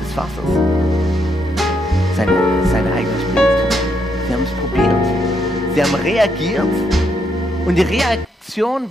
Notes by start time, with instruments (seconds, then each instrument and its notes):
Already playing: upright bass A#1, grand piano D3 G#3 A#3 F#4 G#4, cello section F#3 A#3 D4 G#4
0.43 grand piano C#3 F#3
0.48 upright bass D#2, grand piano A#3, cello section C#4 D#4 A#4, brush sweep
0.55 grand piano D#4
1.57 grand piano G#4, brush sweep, snare, hi-hat pedal
1.91 upright bass F#2
2.27 upright bass C#2, grand piano F#3 A#4
2.32 grand piano C#4
2.37 grand piano A4
2.63 upright bass A#1, brush sweep
3.37 grand piano C#5
3.70 brush sweep, snare, hi-hat pedal
4.72 grand piano C3 G4
4.77 upright bass G#1, grand piano F#3 A#3 F4 G#4, cello section C4 F4, brush sweep
5.83 brush sweep, snare, hi-hat pedal
6.57 grand piano F#3 G#3 D#4
6.90 upright bass D#2, brush sweep, snare
7.98 brush sweep, snare, hi-hat pedal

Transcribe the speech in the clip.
des Wassers. Sein, sein eigenes Bild. Sie haben es probiert, Sie haben reagiert und die Reaktion